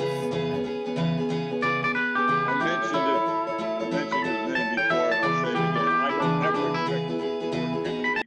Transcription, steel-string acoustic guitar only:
0.00 C#3 E3 B3 C#4 G#4 B4
0.20 B3 C#4 G#4 B4
0.31 C#3 E3 B3 C#4 G#4 B4
0.53 B3 C#4 G#4 B4
0.64 B3 C#4 G#4 B4
0.85 B3 C#4 G#4 B4
0.96 C#3 E3 B3 C#4 G#4 B4
1.17 B3 C#4 G#4 B4
1.29 C#3 E3 B3 C#4 G#4 B4
1.50 B3 C#4 G#4 B4
1.61 C#3 E3 B3 C#4 G#4 B4
1.83 B3 C#4 G#4 B4
1.94 B3 C#4 G#4 B4
2.15 B3 C#4 G#4 B4
2.27 C#3 E3 B3 C#4 G#4 B4
2.48 B3 C#4 G#4 B4
2.60 F#3 A3 E4 A4 C#5
2.82 E4 A4 C#5
2.93 F#3 A3 E4 A4 C#5
3.13 E4 A4 C#5
3.26 F#3 E4 A4 C#5
3.47 E4 A4 C#5
3.58 F#3 A3 E4 A4 C#5
3.80 E4 A4 C#5
3.91 F#3 A3 E4 A4 C#5
4.12 E4 A4 C#5
4.24 F#3 A3 E4 A4 C#5
4.45 E4 A4 C#5
4.56 F#3 E4 A4 C#5
4.78 E4 A4 C#5
4.90 F#3 A3 E4 A4 C#5
5.11 E4 A4 C#5
5.22 C#3 E3 B3 E4 G#4 B4
5.45 B3 E4 G#4 B4
5.55 C#3 E3 B3 E4 G#4 B4
5.77 B3 E4 G#4 B4
5.89 B3 E4 G#4 B4
6.10 B3 E4 G#4 B4
6.22 C#3 E3 B3 E4 G#4 B4
6.42 B3 E4 G#4 B4
6.54 C#3 E3 B3 E4 G#4 B4
6.76 B3 E4 G#4 B4
6.86 C#3 E3 B3 E4 G#4 B4
7.08 B3 E4 G#4 B4
7.19 B3 E4 G#4 B4
7.40 B3 E4 G#4 B4
7.52 C#3 E3 B3 E4 G#4 B4
7.73 B3 E4 G#4 B4
7.84 B3 D#4 F#4 G#4
8.05 D#4 F#4 G#4
8.17 B3 D#4 F#4

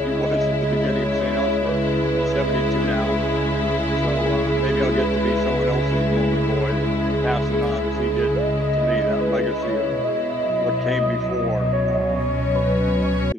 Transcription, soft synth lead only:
0.04 D#5
0.86 C#5
1.68 B4
4.20 G#4
5.03 B4
7.53 G#4
8.35 D#5
9.20 B4
9.62 C#5
10.03 D#5
11.73 C#5
12.55 B4

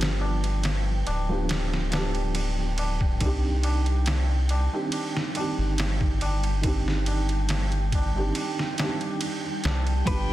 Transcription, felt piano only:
Already playing: F3 B3 D4 G4
1.29 F3 B3 D4 G4
1.90 F3 B3
1.94 D4 G4
3.20 D#3 C4 D4
3.26 G4
4.72 D#3 C4 D4 G4
5.33 D#3 C4
5.37 D4 G4
6.61 D#3 C4 D4
6.67 G4
8.15 D#3 C4 D4 G4
8.77 D#3 C4
8.81 D4 G4
10.05 F3 B3 D4
10.11 G4

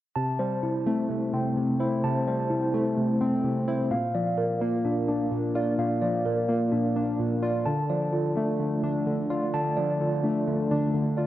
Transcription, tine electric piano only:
0.16 A5
0.39 C5
0.63 E4
0.86 C4
1.09 A3
1.33 C3
1.80 C5
2.04 A5
2.28 C5
2.50 E4
2.73 C4
2.97 A3
3.21 C3
3.68 C5
3.91 F5
4.15 D5
4.38 A#4
4.61 F4
4.85 D4
5.08 A#3
5.55 D5
5.79 F5
6.02 D5
6.26 A#4
6.48 F4
6.72 D4
6.96 A#3
7.43 D5
7.66 A5
7.90 D5
8.13 F4
8.36 D4
8.60 A3
8.83 D3
9.30 D5
9.54 A5
9.77 D5
10.01 F4
10.24 D4
10.47 A3
10.71 D3
11.17 D5

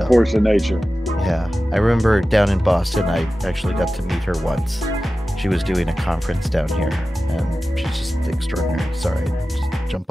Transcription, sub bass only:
0.12 C#2
0.59 C#2
1.06 C#2
1.53 C#2
2.00 C#2
2.47 C#2
2.94 F#1
3.41 F#1
3.87 F#1
4.34 F#1
4.81 F#1
5.28 F#1
5.75 F#1
6.22 F#1
6.69 C#2
7.15 C#2
7.62 C#2
8.09 C#2
8.56 C#2
9.03 C#2
9.50 C#2

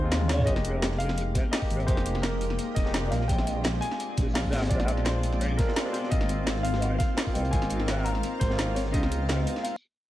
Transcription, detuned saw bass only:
Already playing: D#2
0.47 F1
1.71 G#1
1.88 F1
2.06 F1
2.76 F1
3.12 A#1
4.18 A#1
4.53 G#1
4.71 A#1
6.12 G#1
7.35 C2
7.53 G#1
7.70 G#1
8.41 G#1
8.94 C#2

